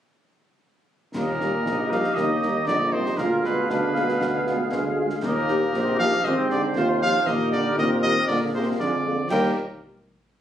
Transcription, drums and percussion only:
1.14 concert bass drum, snare, crash
1.41 snare
1.66 concert bass drum, snare
1.92 snare
2.04 snare
2.17 concert bass drum, snare
2.43 snare
2.68 concert bass drum, snare
3.06 snare
3.18 concert bass drum, snare
3.44 snare
3.70 concert bass drum, snare
3.96 snare
4.09 snare
4.21 concert bass drum, snare
4.47 snare
4.72 concert bass drum, snare
5.10 snare
5.22 concert bass drum, snare, crash
5.48 snare
5.74 concert bass drum, snare
6.00 snare
6.12 snare
6.25 concert bass drum, snare
6.50 snare
6.76 concert bass drum, snare
7.14 snare
7.27 concert bass drum, snare
7.52 snare
7.78 concert bass drum, snare
8.04 snare
8.16 snare
8.29 concert bass drum, snare
8.80 concert bass drum, snare
9.30 concert bass drum, snare, crash

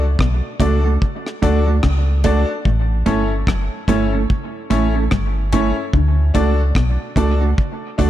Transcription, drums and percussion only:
0.19 kick, cross-stick
0.60 kick, closed hi-hat
1.02 kick
1.26 cross-stick
1.43 kick, closed hi-hat
1.83 kick, cross-stick
2.24 kick, closed hi-hat
2.65 kick
3.06 kick, closed hi-hat
3.47 kick, cross-stick
3.88 kick, closed hi-hat
4.30 kick
4.71 kick, closed hi-hat
5.11 kick, cross-stick
5.53 kick, closed hi-hat
5.93 kick
6.35 kick, closed hi-hat
6.75 kick, cross-stick
7.16 kick, closed hi-hat
7.58 kick
7.99 kick, closed hi-hat

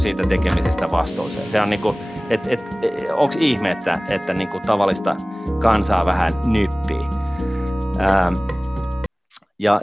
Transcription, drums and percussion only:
0.10 shaker
0.23 cross-stick, high conga, shaker
0.38 shaker
0.51 kick, clap, high conga, shaker
0.65 kick, cross-stick, shaker
0.78 cross-stick, high conga, shaker
0.93 shaker
1.06 shaker
1.20 shaker
1.33 high conga, shaker
1.48 shaker
1.61 shaker
1.75 high conga, shaker
1.88 low conga, shaker
2.03 shaker
2.16 low conga, shaker
2.30 shaker
2.43 high conga, shaker
2.58 shaker
2.71 high conga, shaker
2.85 shaker
2.98 high conga, shaker
3.26 shaker
3.40 shaker
3.53 high conga, shaker
3.68 shaker
3.81 shaker
3.95 high conga, shaker
4.09 low conga, shaker
4.23 shaker
4.36 low conga, shaker
4.50 shaker
4.63 high conga, shaker
4.78 shaker
4.91 high conga, shaker
5.06 shaker
5.19 high conga, shaker
5.46 shaker
5.61 shaker
5.74 high conga, shaker
5.88 shaker
6.02 shaker
6.16 high conga, shaker
6.29 low conga, shaker
6.43 shaker
6.56 low conga, shaker
6.71 shaker
6.84 high conga, shaker
6.98 shaker
7.12 high conga, shaker
7.26 shaker
7.39 high conga, shaker
7.66 shaker
7.81 shaker
7.94 high conga, shaker
8.08 cross-stick, shaker
8.22 shaker
8.36 high conga, shaker
8.49 cross-stick, low conga, shaker
8.63 shaker
8.76 low conga, shaker
8.91 shaker

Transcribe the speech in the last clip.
siitä tekemisestä vastuuseen. Se on niin kuin, et, et, onko ihme, että, että niin kuin tavallista kansaa vähän nyppii. Ähm, ja,